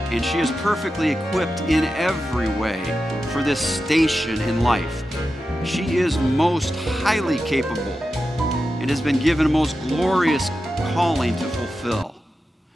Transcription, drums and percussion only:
0.06 ride
0.19 kick, snare, ride
0.43 snare, ride
0.57 hi-hat pedal
0.82 ride
0.95 kick, ride
1.32 kick, hi-hat pedal, ride
1.58 ride
1.70 kick, ride
2.08 kick, hi-hat pedal, ride
2.33 kick, ride
2.46 kick, ride
2.84 kick, hi-hat pedal, ride
3.10 ride
3.22 kick, ride
3.60 kick, hi-hat pedal, ride
3.86 ride
3.98 kick, ride
4.36 kick, hi-hat pedal, ride
4.60 kick, crash
5.11 kick, hi-hat pedal, ride
5.49 mid tom
5.62 mid tom
5.74 mid tom
5.86 snare, hi-hat pedal
6.11 kick, crash
6.24 kick
6.62 kick, hi-hat pedal, ride
6.87 kick, ride
7.00 kick, ride
7.37 kick, hi-hat pedal, ride
7.63 ride
7.75 kick, ride
8.13 kick, hi-hat pedal, ride
8.38 kick, ride
8.51 kick, ride
8.89 kick, hi-hat pedal, ride
9.14 snare, ride
9.26 kick, ride
9.64 kick, hi-hat pedal, ride
9.89 ride
10.02 kick, ride
10.14 snare
10.27 snare
10.39 kick, hi-hat pedal, ride
10.64 ride
10.77 kick, ride
11.02 ride
11.15 kick, hi-hat pedal, ride
11.28 snare
11.40 snare, ride
11.53 kick, ride
11.91 kick, hi-hat pedal, ride

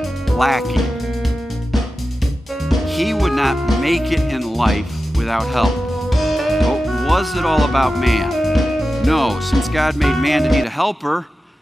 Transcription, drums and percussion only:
0.04 closed hi-hat
0.16 closed hi-hat
0.27 kick, closed hi-hat
0.39 closed hi-hat
0.52 closed hi-hat
0.65 closed hi-hat
0.76 kick, snare
1.00 closed hi-hat
1.13 closed hi-hat
1.25 kick, closed hi-hat
1.38 closed hi-hat
1.50 closed hi-hat
1.62 closed hi-hat
1.74 kick, snare
1.98 closed hi-hat
2.11 closed hi-hat
2.21 kick, closed hi-hat
2.46 closed hi-hat
2.60 closed hi-hat
2.71 kick, snare
2.95 closed hi-hat
3.08 closed hi-hat
3.20 kick, closed hi-hat
3.33 closed hi-hat
3.45 closed hi-hat
3.57 closed hi-hat
3.68 kick, snare
3.81 closed hi-hat
3.94 closed hi-hat
4.06 closed hi-hat
4.17 kick, closed hi-hat
4.29 closed hi-hat
4.41 closed hi-hat
4.54 closed hi-hat
4.66 kick, snare
4.89 open hi-hat
5.03 closed hi-hat
5.15 kick, closed hi-hat
5.28 closed hi-hat
5.40 closed hi-hat
5.52 closed hi-hat
5.63 kick, snare
5.76 closed hi-hat
5.88 open hi-hat
6.01 closed hi-hat
6.12 kick, crash
6.24 closed hi-hat
6.36 closed hi-hat
6.49 closed hi-hat
6.60 kick, snare
6.74 closed hi-hat
6.84 open hi-hat
6.98 closed hi-hat
7.09 kick, closed hi-hat
7.22 closed hi-hat
7.35 closed hi-hat
7.46 closed hi-hat
7.58 kick, snare
7.82 closed hi-hat
7.95 closed hi-hat
8.06 kick, closed hi-hat
8.18 closed hi-hat
8.31 closed hi-hat
8.44 closed hi-hat
8.55 kick, snare
8.69 closed hi-hat
8.79 open hi-hat
8.92 snare, closed hi-hat
9.04 kick, closed hi-hat
9.17 closed hi-hat
9.30 closed hi-hat
9.41 closed hi-hat
9.53 kick, snare
9.66 closed hi-hat
9.78 closed hi-hat
9.90 closed hi-hat
10.01 kick, closed hi-hat
10.13 closed hi-hat
10.26 closed hi-hat
10.39 closed hi-hat
10.50 kick, snare

